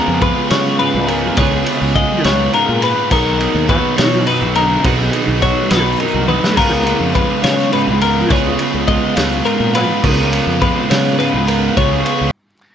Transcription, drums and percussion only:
0.21 kick, ride
0.50 snare, ride
0.79 ride
1.08 ride
1.37 kick, ride
1.66 ride
1.96 kick, ride
2.24 snare, ride
2.53 ride
2.82 ride
3.11 kick, crash
3.40 ride
3.69 kick, ride
3.98 snare, ride
4.27 ride
4.55 ride
4.84 kick, ride
5.13 ride
5.42 kick, ride
5.71 snare, ride
6.00 ride
6.29 high tom
6.44 snare
6.57 kick, crash
6.87 ride
7.15 kick, ride
7.44 snare, ride
7.73 ride
8.01 ride
8.30 kick, ride
8.59 ride
8.88 kick, ride
9.17 snare, ride
9.46 ride
9.75 ride
10.04 kick, crash
10.33 ride
10.62 kick, ride
10.91 snare, ride
11.20 ride
11.48 ride
11.77 kick, ride
12.06 ride

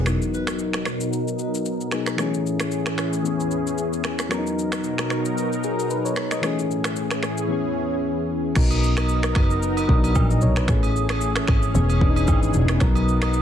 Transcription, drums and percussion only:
0.06 finger snap, cross-stick, shaker
0.22 shaker
0.34 shaker
0.47 finger snap, cross-stick, shaker
0.59 shaker
0.73 finger snap, cross-stick, shaker
0.85 finger snap, cross-stick, shaker
1.01 shaker
1.13 shaker
1.28 shaker
1.39 shaker
1.55 shaker
1.66 shaker
1.81 shaker
1.91 finger snap, cross-stick, shaker
2.06 finger snap, cross-stick, shaker
2.18 finger snap, cross-stick, shaker
2.34 shaker
2.46 shaker
2.60 finger snap, cross-stick, shaker
2.71 shaker
2.86 finger snap, cross-stick, shaker
2.98 finger snap, cross-stick, shaker
3.13 shaker
3.25 shaker
3.40 shaker
3.51 shaker
3.67 shaker
3.78 shaker
3.93 shaker
4.04 finger snap, cross-stick, shaker
4.19 finger snap, cross-stick, shaker
4.31 finger snap, cross-stick, shaker
4.47 shaker
4.59 shaker
4.72 finger snap, cross-stick, shaker
4.84 shaker
4.98 finger snap, cross-stick, shaker
5.10 finger snap, cross-stick, shaker
5.25 shaker
5.38 shaker
5.53 shaker
5.64 shaker
5.80 shaker
5.90 shaker
6.06 shaker
6.16 finger snap, cross-stick, shaker
6.31 finger snap, cross-stick, shaker
6.43 finger snap, cross-stick, shaker
6.59 shaker
6.71 shaker
6.84 finger snap, cross-stick, shaker
6.96 shaker
7.11 finger snap, cross-stick, shaker
7.23 finger snap, cross-stick, shaker
7.38 shaker
8.55 finger snap, kick, cross-stick, crash, shaker
8.71 high agogo, shaker
8.84 shaker
8.97 finger snap, cross-stick, high agogo, shaker
9.09 shaker
9.23 finger snap, cross-stick, shaker
9.35 finger snap, kick, cross-stick, high agogo
9.50 shaker
9.63 shaker
9.77 high agogo, shaker
9.89 kick
10.04 high agogo, shaker
10.15 kick, low woodblock, shaker
10.31 shaker
10.41 shaker
10.56 finger snap, cross-stick, shaker
10.68 finger snap, kick, cross-stick, shaker
10.83 high agogo, shaker
10.96 shaker
11.09 finger snap, cross-stick, high agogo, shaker
11.21 shaker
11.36 finger snap, cross-stick, shaker
11.48 finger snap, kick, cross-stick, high agogo
11.63 shaker
11.75 shaker
11.90 high agogo, shaker
12.01 kick
12.16 high agogo, shaker
12.28 kick, low woodblock, shaker
12.43 shaker
12.54 shaker
12.68 finger snap, cross-stick, shaker
12.80 finger snap, kick, cross-stick, shaker
12.95 high agogo, shaker
13.09 shaker
13.22 finger snap, cross-stick, high agogo, shaker
13.34 shaker

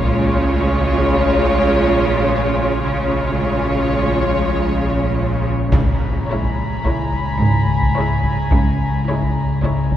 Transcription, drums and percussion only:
0.03 taiko
5.72 taiko
6.42 taiko
6.85 taiko
7.12 taiko
7.81 taiko
8.23 taiko
8.51 taiko
9.21 taiko
9.64 taiko
9.91 taiko

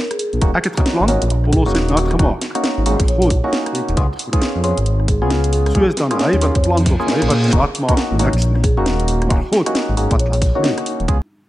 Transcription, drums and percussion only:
0.11 cross-stick, closed hi-hat
0.19 open hi-hat
0.33 closed hi-hat
0.42 kick, closed hi-hat
0.64 open hi-hat
0.77 kick, closed hi-hat
0.86 snare
1.08 open hi-hat
1.22 closed hi-hat
1.30 closed hi-hat
1.44 cross-stick
1.53 kick, open hi-hat
1.75 snare
1.89 closed hi-hat
1.97 open hi-hat
2.11 cross-stick, closed hi-hat
2.19 kick, closed hi-hat
2.41 snare, open hi-hat
2.55 cross-stick, closed hi-hat
2.64 snare
2.86 open hi-hat
3.00 kick, closed hi-hat
3.08 closed hi-hat
3.22 open hi-hat
3.30 kick, open hi-hat
3.53 snare
3.66 cross-stick, closed hi-hat
3.75 open hi-hat
3.89 closed hi-hat
3.97 kick, closed hi-hat
4.19 open hi-hat
4.33 kick, closed hi-hat
4.42 snare
4.64 open hi-hat
4.78 closed hi-hat
4.86 closed hi-hat
5.00 cross-stick
5.08 kick, open hi-hat
5.30 snare
5.44 closed hi-hat
5.53 open hi-hat
5.66 cross-stick, closed hi-hat
5.75 kick, closed hi-hat
5.97 snare, open hi-hat
6.11 cross-stick, closed hi-hat
6.19 snare
6.33 closed hi-hat
6.41 open hi-hat
6.55 kick, closed hi-hat
6.64 closed hi-hat
6.77 open hi-hat
6.86 kick, open hi-hat
7.08 snare
7.22 cross-stick, closed hi-hat
7.30 open hi-hat
7.44 closed hi-hat
7.53 kick, closed hi-hat
7.75 open hi-hat
7.89 kick, closed hi-hat
7.97 snare
8.19 open hi-hat
8.33 closed hi-hat
8.42 closed hi-hat
8.55 cross-stick
8.64 kick, open hi-hat
8.86 snare
9.00 closed hi-hat
9.08 open hi-hat
9.22 cross-stick, closed hi-hat
9.30 kick, closed hi-hat
9.53 snare, open hi-hat
9.66 cross-stick, closed hi-hat
9.75 snare
9.97 open hi-hat
10.11 kick, closed hi-hat
10.19 closed hi-hat
10.33 open hi-hat
10.42 kick, open hi-hat
10.64 snare
10.78 cross-stick, closed hi-hat
10.86 open hi-hat
11.00 closed hi-hat
11.08 kick, closed hi-hat

